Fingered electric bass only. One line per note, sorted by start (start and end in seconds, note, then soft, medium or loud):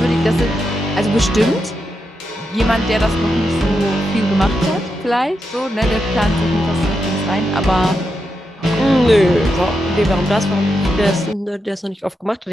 0.00 0.34 E1 loud
0.39 1.15 G1 loud
1.19 1.38 B1 loud
2.60 2.97 B1 medium
3.00 3.57 E1 loud
3.61 4.37 G1 loud
4.41 4.60 B1 loud
5.82 6.20 B1 medium
6.23 6.79 E1 loud
6.83 7.59 G1 loud
7.64 7.82 B1 loud
8.64 9.01 A1 medium
9.04 9.41 E1 medium
9.46 10.01 E1 loud
10.05 10.81 G1 loud
10.85 11.03 B1 loud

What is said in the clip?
würde ich, das ist, also bestimmt jemand, der das noch nicht so viel gemacht hat, vielleicht so, ne, der plant sich Mittagsshootings rein, aber oh Nö, wa nee, warum das? Warum nicht der es der es noch nicht oft gemacht hat?